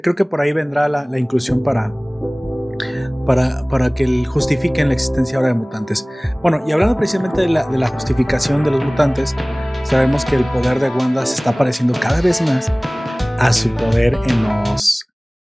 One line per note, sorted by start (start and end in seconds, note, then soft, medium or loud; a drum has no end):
0.39 6.20 C3 medium
0.39 3.29 A3 medium
0.39 3.29 G4 medium
1.48 2.39 A1 medium
1.48 1.61 C4 medium
1.48 1.61 E4 medium
1.48 1.62 G4 medium
1.48 1.62 B4 medium
2.21 3.29 C4 medium
2.21 3.30 E4 medium
2.21 3.30 G4 medium
2.21 3.31 B4 medium
2.43 2.95 A1 medium
2.95 4.38 C2 medium
3.31 6.21 G3 medium
3.31 6.21 E4 medium
4.40 5.12 C2 medium
4.40 5.30 C4 medium
4.40 5.30 E4 medium
4.40 5.30 G4 medium
4.40 5.31 C5 medium
5.15 5.33 E2 medium
5.35 5.44 C4 medium
5.35 5.45 E4 medium
5.35 5.45 G4 medium
5.35 5.45 D5 medium
6.22 12.05 C3 medium
6.22 9.13 A3 medium
6.22 9.13 G4 medium
6.22 kick medium
6.22 closed hi-hat medium
6.45 6.59 A3 medium
6.60 6.96 A3 medium
6.60 closed hi-hat medium
6.82 kick medium
6.97 7.32 E4 medium
6.97 snare loud
6.97 closed hi-hat medium
7.21 snare soft
7.33 8.24 A1 medium
7.33 7.69 B3 medium
7.33 7.46 C4 medium
7.33 7.46 E4 medium
7.33 7.47 G4 medium
7.33 7.47 B4 medium
7.33 closed hi-hat medium
7.69 7.89 A2 medium
7.69 closed hi-hat medium
7.91 8.06 D4 medium
7.91 snare soft
8.07 kick medium
8.07 closed hi-hat medium
8.28 8.80 A1 medium
8.28 8.62 G3 medium
8.43 snare loud
8.43 closed hi-hat medium
8.64 8.99 E4 medium
8.80 10.24 C2 medium
8.80 snare loud
8.80 closed hi-hat medium
9.01 9.16 A3 medium
9.17 12.07 G3 medium
9.17 12.07 E4 medium
9.17 closed hi-hat medium
9.37 9.52 A3 medium
9.37 snare medium
9.37 closed hi-hat medium
9.53 9.88 A3 medium
9.74 closed hi-hat soft
9.89 10.25 E4 medium
9.89 snare loud
9.89 closed hi-hat medium
10.13 snare soft
10.26 10.64 C2 medium
10.26 10.61 B3 medium
10.26 snare loud
10.26 closed hi-hat medium
10.62 10.82 A2 medium
10.62 closed hi-hat medium
10.83 10.99 D4 medium
11.00 closed hi-hat medium
11.20 11.34 A3 medium
11.20 11.30 C4 medium
11.20 11.30 E4 medium
11.20 11.30 G4 medium
11.20 11.31 D5 medium
11.36 snare medium
11.36 closed hi-hat medium
11.57 11.72 A3 medium
11.73 closed hi-hat medium
11.93 12.03 A3 medium
11.93 snare medium
11.93 closed hi-hat medium
12.09 kick loud
12.09 closed hi-hat medium
12.09 crash medium
12.30 12.45 A3 medium
12.46 12.81 A3 medium
12.46 closed hi-hat medium
12.67 kick medium
12.82 13.18 E4 medium
12.82 snare loud
12.82 closed hi-hat medium
13.05 snare soft
13.19 14.10 A1 medium
13.19 13.54 B3 medium
13.19 closed hi-hat medium
13.56 13.75 A2 medium
13.56 closed hi-hat medium
13.77 13.92 D4 medium
13.77 snare soft
13.92 kick medium
13.92 closed hi-hat medium
14.14 14.66 A1 medium
14.14 14.48 G3 medium
14.29 snare loud
14.29 closed hi-hat medium
14.50 14.80 E4 medium
14.65 14.80 C2 medium
14.65 closed hi-hat medium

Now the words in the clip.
Creo que por ahí vendrá la, inclusión para, para, para que justifiquen la existencia ahora de mutantes. Bueno, y hablando precisamente de la, de la justificación de los mutantes, sabemos que el poder de Wanda se está pareciendo cada vez más a su poder en los,